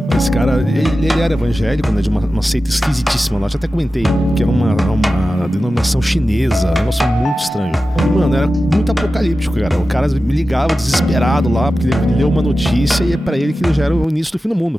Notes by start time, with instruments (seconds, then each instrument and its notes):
Already playing: tine electric piano C#3 D3 F#3 A3 D5
0.09 808-style bass A1, tine electric piano E3 G3, cajon bass
0.13 tine electric piano B3 C#4
0.61 808-style bass A2
0.85 808-style bass A1, cajon bass, cajon slap
1.10 cajon slap
1.84 808-style bass A1, cajon bass
2.08 cajon slap
2.82 cajon slap
3.07 cajon slap
3.56 cajon slap
4.02 808-style bass B1, tine electric piano C#3 F#3, cajon bass
4.07 tine electric piano D3 A3 C#4
4.55 808-style bass F#2
4.79 808-style bass B1, cajon bass, cajon slap
5.04 cajon slap
5.77 808-style bass B1, cajon bass
6.02 cajon slap
6.27 808-style bass C#2
6.51 808-style bass B1, tine electric piano E5, cajon bass
6.76 cajon slap
7.00 tine electric piano F#5, cajon slap
7.25 tine electric piano A5
7.49 cajon slap
7.74 808-style bass B1, cajon bass
7.96 808-style bass C2, tine electric piano E3 G3, cajon bass
8.00 tine electric piano B3 D4
8.72 808-style bass C2, cajon bass, cajon slap
8.97 cajon slap
9.71 808-style bass C2, cajon bass
9.95 cajon slap
10.69 cajon slap
10.93 808-style bass D2, tine electric piano E3 F3 A3 C4, cajon slap
11.00 tine electric piano F#3
11.43 cajon slap
11.89 808-style bass B1, tine electric piano D3 F#3, cajon bass
11.94 tine electric piano A3 A#3
12.03 tine electric piano B3
12.66 808-style bass B1, cajon bass
12.90 cajon slap
13.64 808-style bass B1, cajon bass
13.89 cajon slap